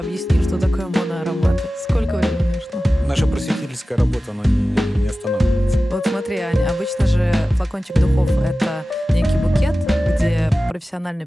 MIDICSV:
0, 0, Header, 1, 5, 480
1, 0, Start_track
1, 0, Tempo, 638298
1, 225, Time_signature, 4, 2, 24, 8
1, 8048, End_track
2, 0, Start_track
2, 0, Title_t, "Flute"
2, 0, Program_c, 0, 73
2, 7432, Note_on_c, 0, 74, 90
2, 7652, Note_off_c, 0, 74, 0
2, 7669, Note_on_c, 0, 75, 90
2, 7723, Note_off_c, 0, 75, 0
2, 7909, Note_on_c, 0, 77, 82
2, 8048, Note_off_c, 0, 77, 0
2, 8048, End_track
3, 0, Start_track
3, 0, Title_t, "Tine electric piano"
3, 0, Program_c, 1, 4
3, 0, Note_on_c, 1, 56, 49
3, 0, Note_on_c, 1, 61, 47
3, 0, Note_on_c, 1, 62, 46
3, 0, Note_on_c, 1, 66, 58
3, 0, Note_on_c, 1, 68, 89
3, 190, Note_off_c, 1, 56, 0
3, 191, Note_off_c, 1, 61, 0
3, 193, Note_off_c, 1, 62, 0
3, 194, Note_off_c, 1, 66, 0
3, 220, Note_on_c, 1, 54, 60
3, 225, Note_on_c, 1, 61, 53
3, 228, Note_on_c, 1, 65, 65
3, 573, Note_off_c, 1, 68, 0
3, 704, Note_on_c, 1, 70, 89
3, 912, Note_off_c, 1, 54, 0
3, 915, Note_off_c, 1, 61, 0
3, 916, Note_off_c, 1, 65, 0
3, 938, Note_on_c, 1, 54, 52
3, 942, Note_on_c, 1, 61, 44
3, 946, Note_on_c, 1, 65, 62
3, 1089, Note_on_c, 1, 73, 96
3, 1095, Note_off_c, 1, 70, 0
3, 1157, Note_off_c, 1, 54, 0
3, 1159, Note_off_c, 1, 61, 0
3, 1161, Note_off_c, 1, 65, 0
3, 1568, Note_on_c, 1, 75, 86
3, 1581, Note_off_c, 1, 73, 0
3, 1669, Note_off_c, 1, 75, 0
3, 1672, Note_on_c, 1, 72, 76
3, 2022, Note_off_c, 1, 72, 0
3, 2053, Note_on_c, 1, 73, 80
3, 2377, Note_on_c, 1, 53, 59
3, 2382, Note_on_c, 1, 59, 52
3, 2385, Note_on_c, 1, 63, 62
3, 2715, Note_off_c, 1, 53, 0
3, 2717, Note_off_c, 1, 59, 0
3, 2719, Note_off_c, 1, 63, 0
3, 2739, Note_off_c, 1, 73, 0
3, 3583, Note_on_c, 1, 68, 70
3, 3937, Note_off_c, 1, 68, 0
3, 3961, Note_on_c, 1, 72, 101
3, 4060, Note_on_c, 1, 56, 52
3, 4064, Note_on_c, 1, 58, 49
3, 4070, Note_on_c, 1, 65, 63
3, 4397, Note_off_c, 1, 56, 0
3, 4399, Note_off_c, 1, 58, 0
3, 4402, Note_off_c, 1, 65, 0
3, 4449, Note_on_c, 1, 73, 91
3, 4457, Note_off_c, 1, 72, 0
3, 4540, Note_off_c, 1, 73, 0
3, 4551, Note_on_c, 1, 70, 97
3, 4932, Note_on_c, 1, 72, 96
3, 4939, Note_off_c, 1, 70, 0
3, 5618, Note_off_c, 1, 72, 0
3, 5939, Note_on_c, 1, 72, 62
3, 5979, Note_on_c, 1, 51, 55
3, 5984, Note_off_c, 1, 72, 0
3, 5984, Note_on_c, 1, 58, 55
3, 5985, Note_on_c, 1, 70, 79
3, 5988, Note_on_c, 1, 62, 66
3, 6219, Note_on_c, 1, 72, 94
3, 6232, Note_off_c, 1, 70, 0
3, 6316, Note_off_c, 1, 51, 0
3, 6319, Note_off_c, 1, 58, 0
3, 6321, Note_off_c, 1, 62, 0
3, 6695, Note_on_c, 1, 74, 99
3, 6716, Note_off_c, 1, 72, 0
3, 6935, Note_on_c, 1, 75, 102
3, 6937, Note_on_c, 1, 63, 61
3, 6939, Note_on_c, 1, 55, 46
3, 6941, Note_on_c, 1, 57, 51
3, 6945, Note_on_c, 1, 60, 65
3, 6947, Note_off_c, 1, 74, 0
3, 7173, Note_on_c, 1, 74, 99
3, 7187, Note_off_c, 1, 75, 0
3, 7401, Note_off_c, 1, 74, 0
3, 7418, Note_on_c, 1, 72, 75
3, 7630, Note_off_c, 1, 63, 0
3, 7632, Note_off_c, 1, 55, 0
3, 7633, Note_off_c, 1, 57, 0
3, 7635, Note_off_c, 1, 60, 0
3, 7871, Note_off_c, 1, 72, 0
3, 8048, End_track
4, 0, Start_track
4, 0, Title_t, "Upright bass"
4, 0, Program_c, 2, 32
4, 227, Note_on_c, 2, 39, 99
4, 436, Note_off_c, 2, 39, 0
4, 1075, Note_on_c, 2, 41, 90
4, 1167, Note_off_c, 2, 41, 0
4, 1425, Note_on_c, 2, 39, 93
4, 1757, Note_off_c, 2, 39, 0
4, 2147, Note_on_c, 2, 37, 97
4, 2356, Note_off_c, 2, 37, 0
4, 2395, Note_on_c, 2, 37, 88
4, 2513, Note_off_c, 2, 37, 0
4, 2993, Note_on_c, 2, 35, 95
4, 3086, Note_off_c, 2, 35, 0
4, 3345, Note_on_c, 2, 31, 90
4, 3677, Note_off_c, 2, 31, 0
4, 4063, Note_on_c, 2, 30, 107
4, 4274, Note_off_c, 2, 30, 0
4, 4914, Note_on_c, 2, 34, 89
4, 5006, Note_off_c, 2, 34, 0
4, 5266, Note_on_c, 2, 32, 104
4, 5598, Note_off_c, 2, 32, 0
4, 5986, Note_on_c, 2, 36, 113
4, 6195, Note_off_c, 2, 36, 0
4, 6235, Note_on_c, 2, 36, 90
4, 6353, Note_off_c, 2, 36, 0
4, 6837, Note_on_c, 2, 34, 101
4, 6928, Note_off_c, 2, 34, 0
4, 6946, Note_on_c, 2, 29, 100
4, 7067, Note_off_c, 2, 29, 0
4, 7086, Note_on_c, 2, 29, 88
4, 7173, Note_off_c, 2, 29, 0
4, 7187, Note_on_c, 2, 41, 99
4, 7396, Note_off_c, 2, 41, 0
4, 7427, Note_on_c, 2, 38, 90
4, 7636, Note_off_c, 2, 38, 0
4, 7666, Note_on_c, 2, 33, 106
4, 7875, Note_off_c, 2, 33, 0
4, 7909, Note_on_c, 2, 34, 97
4, 8048, Note_off_c, 2, 34, 0
4, 8048, End_track
5, 0, Start_track
5, 0, Title_t, "Drums"
5, 124, Note_on_c, 9, 51, 44
5, 200, Note_off_c, 9, 51, 0
5, 223, Note_on_c, 9, 51, 77
5, 225, Note_on_c, 9, 36, 113
5, 298, Note_off_c, 9, 51, 0
5, 300, Note_off_c, 9, 36, 0
5, 466, Note_on_c, 9, 51, 50
5, 474, Note_on_c, 9, 36, 90
5, 541, Note_off_c, 9, 51, 0
5, 549, Note_off_c, 9, 36, 0
5, 604, Note_on_c, 9, 51, 39
5, 680, Note_off_c, 9, 51, 0
5, 706, Note_on_c, 9, 44, 54
5, 706, Note_on_c, 9, 51, 88
5, 720, Note_on_c, 9, 38, 113
5, 782, Note_off_c, 9, 44, 0
5, 782, Note_off_c, 9, 51, 0
5, 795, Note_off_c, 9, 38, 0
5, 948, Note_on_c, 9, 51, 62
5, 956, Note_on_c, 9, 38, 35
5, 1023, Note_off_c, 9, 51, 0
5, 1032, Note_off_c, 9, 38, 0
5, 1074, Note_on_c, 9, 36, 93
5, 1090, Note_on_c, 9, 51, 42
5, 1149, Note_off_c, 9, 36, 0
5, 1165, Note_off_c, 9, 51, 0
5, 1188, Note_on_c, 9, 51, 86
5, 1263, Note_off_c, 9, 51, 0
5, 1422, Note_on_c, 9, 51, 61
5, 1424, Note_on_c, 9, 36, 96
5, 1498, Note_off_c, 9, 51, 0
5, 1499, Note_off_c, 9, 36, 0
5, 1672, Note_on_c, 9, 44, 51
5, 1672, Note_on_c, 9, 51, 70
5, 1675, Note_on_c, 9, 38, 101
5, 1747, Note_off_c, 9, 44, 0
5, 1747, Note_off_c, 9, 51, 0
5, 1750, Note_off_c, 9, 38, 0
5, 1803, Note_on_c, 9, 36, 85
5, 1878, Note_off_c, 9, 36, 0
5, 1909, Note_on_c, 9, 51, 56
5, 1984, Note_off_c, 9, 51, 0
5, 2046, Note_on_c, 9, 51, 48
5, 2121, Note_off_c, 9, 51, 0
5, 2142, Note_on_c, 9, 51, 77
5, 2145, Note_on_c, 9, 36, 124
5, 2217, Note_off_c, 9, 51, 0
5, 2220, Note_off_c, 9, 36, 0
5, 2386, Note_on_c, 9, 51, 56
5, 2393, Note_on_c, 9, 36, 97
5, 2461, Note_off_c, 9, 51, 0
5, 2469, Note_off_c, 9, 36, 0
5, 2523, Note_on_c, 9, 51, 40
5, 2598, Note_off_c, 9, 51, 0
5, 2619, Note_on_c, 9, 44, 64
5, 2619, Note_on_c, 9, 51, 80
5, 2632, Note_on_c, 9, 38, 101
5, 2694, Note_off_c, 9, 44, 0
5, 2694, Note_off_c, 9, 51, 0
5, 2707, Note_off_c, 9, 38, 0
5, 2866, Note_on_c, 9, 51, 58
5, 2941, Note_off_c, 9, 51, 0
5, 2994, Note_on_c, 9, 36, 96
5, 3006, Note_on_c, 9, 51, 41
5, 3069, Note_off_c, 9, 36, 0
5, 3082, Note_off_c, 9, 51, 0
5, 3108, Note_on_c, 9, 51, 87
5, 3183, Note_off_c, 9, 51, 0
5, 3341, Note_on_c, 9, 51, 64
5, 3343, Note_on_c, 9, 36, 94
5, 3416, Note_off_c, 9, 51, 0
5, 3419, Note_off_c, 9, 36, 0
5, 3587, Note_on_c, 9, 44, 52
5, 3587, Note_on_c, 9, 51, 70
5, 3590, Note_on_c, 9, 38, 110
5, 3662, Note_off_c, 9, 44, 0
5, 3662, Note_off_c, 9, 51, 0
5, 3665, Note_off_c, 9, 38, 0
5, 3723, Note_on_c, 9, 36, 79
5, 3798, Note_off_c, 9, 36, 0
5, 3827, Note_on_c, 9, 51, 55
5, 3903, Note_off_c, 9, 51, 0
5, 3963, Note_on_c, 9, 51, 47
5, 4038, Note_off_c, 9, 51, 0
5, 4060, Note_on_c, 9, 51, 82
5, 4064, Note_on_c, 9, 36, 108
5, 4135, Note_off_c, 9, 51, 0
5, 4139, Note_off_c, 9, 36, 0
5, 4304, Note_on_c, 9, 51, 55
5, 4313, Note_on_c, 9, 36, 92
5, 4380, Note_off_c, 9, 51, 0
5, 4388, Note_off_c, 9, 36, 0
5, 4441, Note_on_c, 9, 51, 37
5, 4516, Note_off_c, 9, 51, 0
5, 4544, Note_on_c, 9, 44, 58
5, 4544, Note_on_c, 9, 51, 80
5, 4557, Note_on_c, 9, 38, 123
5, 4619, Note_off_c, 9, 44, 0
5, 4619, Note_off_c, 9, 51, 0
5, 4632, Note_off_c, 9, 38, 0
5, 4789, Note_on_c, 9, 51, 65
5, 4797, Note_on_c, 9, 38, 34
5, 4864, Note_off_c, 9, 51, 0
5, 4872, Note_off_c, 9, 38, 0
5, 4914, Note_on_c, 9, 36, 90
5, 4930, Note_on_c, 9, 51, 42
5, 4990, Note_off_c, 9, 36, 0
5, 5005, Note_off_c, 9, 51, 0
5, 5030, Note_on_c, 9, 51, 98
5, 5105, Note_off_c, 9, 51, 0
5, 5265, Note_on_c, 9, 36, 92
5, 5266, Note_on_c, 9, 51, 64
5, 5340, Note_off_c, 9, 36, 0
5, 5342, Note_off_c, 9, 51, 0
5, 5512, Note_on_c, 9, 44, 53
5, 5512, Note_on_c, 9, 51, 76
5, 5515, Note_on_c, 9, 38, 105
5, 5588, Note_off_c, 9, 44, 0
5, 5588, Note_off_c, 9, 51, 0
5, 5591, Note_off_c, 9, 38, 0
5, 5644, Note_on_c, 9, 36, 88
5, 5719, Note_off_c, 9, 36, 0
5, 5752, Note_on_c, 9, 51, 55
5, 5827, Note_off_c, 9, 51, 0
5, 5887, Note_on_c, 9, 51, 45
5, 5962, Note_off_c, 9, 51, 0
5, 5984, Note_on_c, 9, 51, 89
5, 5986, Note_on_c, 9, 36, 108
5, 6059, Note_off_c, 9, 51, 0
5, 6061, Note_off_c, 9, 36, 0
5, 6225, Note_on_c, 9, 51, 57
5, 6234, Note_on_c, 9, 36, 88
5, 6300, Note_off_c, 9, 51, 0
5, 6309, Note_off_c, 9, 36, 0
5, 6365, Note_on_c, 9, 51, 42
5, 6441, Note_off_c, 9, 51, 0
5, 6465, Note_on_c, 9, 44, 66
5, 6465, Note_on_c, 9, 51, 90
5, 6478, Note_on_c, 9, 38, 107
5, 6540, Note_off_c, 9, 44, 0
5, 6540, Note_off_c, 9, 51, 0
5, 6553, Note_off_c, 9, 38, 0
5, 6709, Note_on_c, 9, 51, 72
5, 6785, Note_off_c, 9, 51, 0
5, 6836, Note_on_c, 9, 36, 92
5, 6852, Note_on_c, 9, 51, 44
5, 6911, Note_off_c, 9, 36, 0
5, 6927, Note_off_c, 9, 51, 0
5, 6953, Note_on_c, 9, 51, 90
5, 7028, Note_off_c, 9, 51, 0
5, 7186, Note_on_c, 9, 36, 101
5, 7187, Note_on_c, 9, 51, 63
5, 7262, Note_off_c, 9, 36, 0
5, 7262, Note_off_c, 9, 51, 0
5, 7326, Note_on_c, 9, 51, 49
5, 7402, Note_off_c, 9, 51, 0
5, 7435, Note_on_c, 9, 44, 52
5, 7435, Note_on_c, 9, 51, 73
5, 7438, Note_on_c, 9, 38, 111
5, 7510, Note_off_c, 9, 44, 0
5, 7510, Note_off_c, 9, 51, 0
5, 7513, Note_off_c, 9, 38, 0
5, 7566, Note_on_c, 9, 36, 86
5, 7641, Note_off_c, 9, 36, 0
5, 7674, Note_on_c, 9, 51, 60
5, 7683, Note_on_c, 9, 38, 38
5, 7749, Note_off_c, 9, 51, 0
5, 7758, Note_off_c, 9, 38, 0
5, 7808, Note_on_c, 9, 51, 45
5, 7883, Note_off_c, 9, 51, 0
5, 7909, Note_on_c, 9, 36, 118
5, 7909, Note_on_c, 9, 51, 76
5, 7984, Note_off_c, 9, 36, 0
5, 7984, Note_off_c, 9, 51, 0
5, 8048, End_track
0, 0, End_of_file